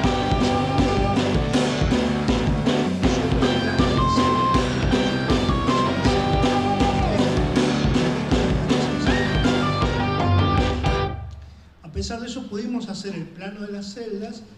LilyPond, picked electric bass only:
\new Staff \with { instrumentName = "Picked electric bass" } { \clef bass \time 4/4 \key g \major \tempo 4 = 159 g,,8 g,,8 g,,8 g,,8 g,,4 g,,8 d,8 | d,8 d,8 d,8 d,8 a,,8 d,8 d,8 fis,8 | f,,8 f,,8 f,,8 f,,8 f,,4 f,,8 b,,8 | c,8 c,8 c,8 c,8 g,,8 c,8 c,8 fis,,8 |
g,,8 g,,8 g,,8 g,,8 g,,4 g,,8 d,8 | d,8 d,8 d,8 d,8 a,,8 d,8 d,8 d,8 | g,,8 g,,8 g,,8 g,,8 g,,4 g,,8 g,,8 | g,,16 r8 g,,8 r2 r8. | }